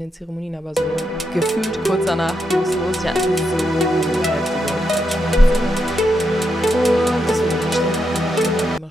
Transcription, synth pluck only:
0.77 1.33 B4 loud
1.42 1.79 A4 medium
1.85 2.42 G4 medium
2.50 3.07 F#4 medium
3.16 3.73 F#4 medium
3.81 4.18 F#4 medium
4.24 4.81 E5 loud
4.89 5.27 D#5 medium
5.33 5.90 B4 medium
5.98 6.55 A4 medium
6.63 7.20 A4 medium
7.29 7.66 A4 medium
7.72 8.29 B4 medium
8.37 8.74 A4 medium

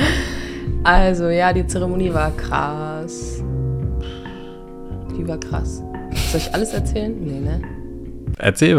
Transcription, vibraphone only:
0.00 1.32 C4 medium
0.00 1.33 C#4 medium
0.00 1.34 F4 medium
0.04 1.35 G#4 medium
1.68 2.73 B3 medium
1.68 2.74 D#4 loud
1.68 2.75 F4 medium
1.74 1.79 G#4 medium
1.81 2.79 A#4 loud
2.95 3.30 B3 medium
2.95 3.31 D#4 medium
2.95 3.32 F4 medium
3.01 3.33 A#4 loud
3.37 4.70 C4 medium
3.37 4.71 D#4 medium
3.37 4.72 F#4 medium
3.43 4.73 A#4 medium
5.06 6.11 C4 loud
5.06 6.12 D#4 loud
5.06 6.13 F#4 medium
5.12 6.14 A4 loud
5.76 6.15 F#5 medium
6.17 6.34 F5 medium
6.36 6.58 D#5 medium
6.61 7.00 C5 medium
6.75 8.08 C4 medium
6.75 8.09 C#4 medium
6.79 8.10 F4 medium
6.79 8.11 G#4 loud

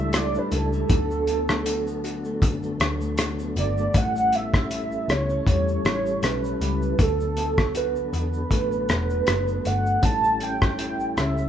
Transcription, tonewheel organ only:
0.00 0.85 G3 medium
0.00 0.86 D4 medium
0.00 0.86 E4 medium
0.00 0.87 A4 medium
0.87 3.89 F#3 medium
0.87 3.90 B3 medium
0.87 3.91 D4 medium
0.92 3.92 A4 medium
3.92 6.94 G3 medium
3.92 6.95 C#4 medium
3.92 6.96 E4 medium
3.97 6.96 A4 medium
6.96 9.98 F#3 medium
6.96 9.99 B3 medium
6.96 9.99 D4 medium
7.02 7.07 G#4 medium
7.08 10.04 A4 medium
10.01 11.48 G3 medium
10.01 11.48 C#4 medium
10.01 11.48 E4 medium
10.06 11.48 A4 medium

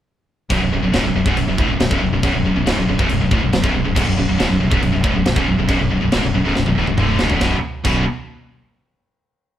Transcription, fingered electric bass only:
0.50 0.60 B0 medium
0.62 0.71 B0 medium
0.72 0.82 B0 medium
0.82 0.92 B0 medium
0.93 1.03 C#1 medium
1.04 1.14 B0 medium
1.15 1.25 B0 medium
1.26 1.35 B0 loud
1.36 1.46 B0 medium
1.47 1.57 B0 medium
1.58 1.68 D1 medium
1.68 1.79 B0 medium
1.79 1.90 B0 medium
1.91 2.00 B0 medium
2.01 2.11 B0 medium
2.12 2.22 B0 medium
2.23 2.33 B0 loud
2.34 2.44 B0 medium
2.45 2.54 B0 medium
2.55 2.65 B0 medium
2.66 2.76 C#1 medium
2.77 2.87 B0 medium
2.88 2.98 B0 medium
2.99 3.09 B0 medium
3.10 3.20 B0 medium
3.21 3.31 B0 medium
3.32 3.41 D1 medium
3.43 3.53 B0 medium
3.53 3.63 B0 medium
3.64 3.74 B0 medium
3.75 3.85 B0 medium
3.86 3.95 B0 medium
3.97 4.06 B0 loud
4.07 4.17 B0 medium
4.18 4.28 B0 medium
4.29 4.39 B0 medium
4.40 4.49 C#1 medium
4.51 4.60 B0 medium
4.62 4.71 B0 medium
4.71 4.81 B0 medium
4.83 4.93 B0 medium
4.94 5.04 B0 medium
5.04 5.14 D1 medium
5.16 5.25 B0 medium
5.26 5.36 B0 medium
5.36 5.46 B0 loud
5.48 5.58 B0 medium
5.58 5.68 B0 medium
5.69 5.79 B0 medium
5.80 5.90 B0 medium
5.91 6.01 B0 medium
6.02 6.12 B0 medium
6.14 6.23 C#1 medium
6.24 6.33 B0 medium
6.35 6.44 B0 medium
6.46 6.55 B0 medium
6.57 6.66 B0 medium
6.67 6.76 B0 medium
6.77 6.87 D1 medium
6.88 6.98 B0 medium
6.98 7.18 D1 medium
7.21 7.30 C#1 medium
7.31 7.41 B0 medium
7.41 7.54 B0 medium
7.85 8.05 B0 medium

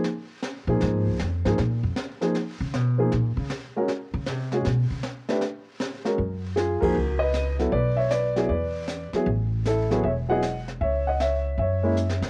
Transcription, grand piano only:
0.68 1.17 F3 medium
0.68 1.17 A#3 medium
0.68 1.17 D#4 medium
0.68 1.18 G#4 medium
1.45 1.57 F3 medium
1.45 1.57 A#3 medium
1.45 1.58 D#4 medium
1.45 1.58 G#4 medium
2.21 2.33 F3 medium
2.21 2.33 A#3 medium
2.21 2.34 D#4 medium
2.21 2.34 G#4 medium
2.98 3.10 F3 medium
2.98 3.10 A#3 medium
2.98 3.11 D#4 medium
2.98 3.11 G#4 medium
3.76 3.88 G#3 medium
3.76 3.88 C#4 medium
3.76 3.88 F#4 medium
3.76 3.88 A#4 medium
4.53 4.64 G#3 medium
4.53 4.64 C#4 medium
4.53 4.65 F#4 medium
4.53 4.65 G#4 medium
5.29 5.41 A3 medium
5.29 5.41 D4 medium
5.29 5.41 G4 medium
5.29 5.41 B4 medium
6.05 6.17 G#3 medium
6.05 6.17 C#4 medium
6.05 6.17 F#4 medium
6.05 6.18 A#4 medium
6.56 6.81 F4 medium
6.56 6.80 G#4 medium
6.81 6.94 F3 medium
6.81 6.94 A#3 medium
6.81 6.95 D#4 medium
6.81 7.18 F#4 medium
6.81 6.95 G#4 medium
6.81 7.17 A#4 medium
7.19 7.57 B4 medium
7.19 7.56 D#5 medium
7.59 7.71 F#3 medium
7.59 7.72 B3 medium
7.59 7.72 E4 medium
7.59 7.72 A4 medium
7.72 7.97 B4 medium
7.72 7.96 D5 medium
7.97 8.11 C#5 medium
7.97 8.10 E5 medium
8.11 8.48 B4 medium
8.11 8.47 D5 medium
8.36 8.48 F#3 medium
8.36 8.49 B3 medium
8.36 8.49 E4 medium
8.36 8.49 G#4 medium
8.49 9.10 B4 medium
8.49 9.09 D5 medium
9.14 9.26 F#3 medium
9.14 9.26 B3 medium
9.14 9.27 E4 medium
9.14 9.27 G#4 medium
9.67 9.89 E4 medium
9.67 9.92 A4 medium
9.90 10.03 F#3 medium
9.90 10.03 B3 medium
9.90 10.03 E4 medium
9.90 10.03 G#4 medium
9.90 10.05 A4 medium
9.90 10.03 C#5 medium
10.04 10.12 C#5 medium
10.04 10.10 E5 medium
10.28 10.41 F#3 medium
10.28 10.41 B3 medium
10.28 10.42 E4 medium
10.28 10.42 G#4 medium
10.28 10.67 D#5 medium
10.28 10.65 F#5 medium
10.81 11.06 C#5 medium
10.81 11.05 E5 medium
11.07 11.20 D#5 medium
11.07 11.19 F#5 medium
11.21 11.57 C#5 medium
11.21 11.56 E5 medium
11.59 12.20 C#5 medium
11.59 12.19 E5 medium
11.83 11.96 G#3 medium
11.83 11.96 A#3 medium
11.83 11.96 C#4 medium
11.83 11.96 E4 medium

